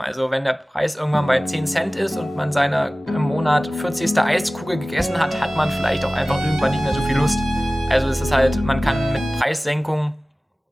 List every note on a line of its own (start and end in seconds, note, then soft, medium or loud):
1.12 3.02 F#2 soft
1.12 2.09 A3 soft
1.12 1.77 C#4 soft
1.12 2.10 F#4 soft
1.78 2.10 C#4 soft
2.10 3.02 A3 soft
2.10 3.03 C#4 soft
2.10 3.03 F#4 soft
3.06 4.65 E2 medium
3.06 4.02 G#3 soft
3.06 3.70 B3 soft
3.06 4.03 G#4 soft
3.71 4.03 B3 soft
4.03 4.95 G#3 soft
4.03 4.99 B3 soft
4.03 4.96 G#4 soft
4.66 4.98 E2 soft
4.99 6.88 F#1 medium
4.99 6.88 F#2 medium
4.99 6.27 F#4 medium
4.99 5.32 C#5 medium
5.31 6.59 A3 soft
5.31 6.26 E5 medium
5.63 6.88 F#3 soft
6.27 6.88 C#3 soft
6.27 6.88 F#4 medium
6.27 6.61 F#5 medium
6.59 6.88 A3 soft
6.59 8.52 G#5 medium
6.91 8.80 E1 medium
6.91 8.85 E2 medium
6.91 8.20 G#4 medium
7.25 8.52 G#3 soft
7.56 8.80 E3 medium
8.20 8.80 B2 soft
8.20 8.81 G#4 medium
8.53 8.81 G#3 soft
8.83 9.42 A1 medium
8.83 9.42 A2 medium
8.83 9.42 E4 medium
8.83 9.18 E5 medium
9.17 9.42 B3 soft
9.17 9.42 G#5 medium